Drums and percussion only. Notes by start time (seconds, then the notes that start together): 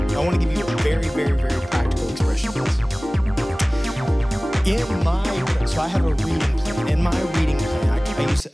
0.09 snare, closed hi-hat, open hi-hat, high conga, shaker
0.20 closed hi-hat, shaker
0.33 kick, closed hi-hat, shaker
0.44 snare, high conga, shaker
0.55 closed hi-hat, open hi-hat, low conga, shaker
0.68 snare, shaker
0.79 kick, snare, clap, closed hi-hat, high conga, shaker
0.90 snare, low conga, shaker
1.03 snare, closed hi-hat, open hi-hat, shaker
1.15 high conga, shaker
1.26 kick, closed hi-hat, shaker
1.38 closed hi-hat, shaker
1.50 snare, closed hi-hat, open hi-hat, high conga, shaker
1.62 shaker
1.73 kick, clap, closed hi-hat, shaker
1.85 cross-stick, high conga, shaker
1.96 snare, closed hi-hat, open hi-hat, shaker
2.08 snare, closed hi-hat, open hi-hat, shaker
2.20 kick, closed hi-hat, crash, shaker
2.32 snare, high conga, shaker
2.43 closed hi-hat, open hi-hat, ride, low conga, shaker
2.55 closed hi-hat, shaker
2.67 kick, snare, clap, closed hi-hat, high conga, shaker
2.79 shaker
2.90 closed hi-hat, open hi-hat, ride, shaker
3.02 closed hi-hat, high conga, shaker
3.14 kick, closed hi-hat, shaker
3.26 low conga, shaker
3.37 snare, closed hi-hat, open hi-hat, ride, high conga, shaker
3.49 shaker
3.61 kick, snare, clap, closed hi-hat, shaker
3.72 snare, high conga, shaker
3.84 snare, closed hi-hat, open hi-hat, ride, shaker
3.96 closed hi-hat, shaker
4.08 kick, closed hi-hat, high conga, shaker
4.20 snare, shaker
4.31 closed hi-hat, open hi-hat, ride, low conga, shaker
4.43 high conga, shaker
4.54 kick, snare, clap, closed hi-hat, shaker
4.66 snare, low conga, shaker
4.78 closed hi-hat, open hi-hat, ride, high conga, shaker
4.90 shaker
5.01 kick, open hi-hat, shaker
5.13 high conga, shaker
5.25 snare, closed hi-hat, open hi-hat, ride, shaker
5.37 clap, shaker
5.48 kick, snare, clap, closed hi-hat, high conga, shaker
5.60 shaker
5.72 closed hi-hat, open hi-hat, ride, shaker
5.83 open hi-hat, high conga, shaker
5.95 kick, closed hi-hat, shaker
6.07 snare, shaker
6.19 closed hi-hat, open hi-hat, ride, high conga, low conga, shaker
6.31 closed hi-hat, shaker
6.42 kick, snare, clap, closed hi-hat, shaker
6.53 high conga, shaker
6.65 closed hi-hat, open hi-hat, ride, shaker
6.78 closed hi-hat, shaker
6.88 kick, closed hi-hat, high conga, shaker
7.01 low conga, shaker
7.12 snare, closed hi-hat, open hi-hat, ride, shaker
7.24 high conga, shaker
7.36 kick, snare, clap, closed hi-hat, shaker
7.47 snare, shaker
7.59 snare, closed hi-hat, open hi-hat, ride, high conga, shaker
7.71 closed hi-hat, shaker
7.82 kick, closed hi-hat, shaker
7.95 snare, high conga, shaker
8.06 closed hi-hat, open hi-hat, ride, low conga, shaker
8.18 shaker
8.29 kick, snare, clap, closed hi-hat, high conga, shaker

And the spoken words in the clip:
I want to give you a very, very, very practical expression of this in my so i have a reading plan. In my reading plan i, I use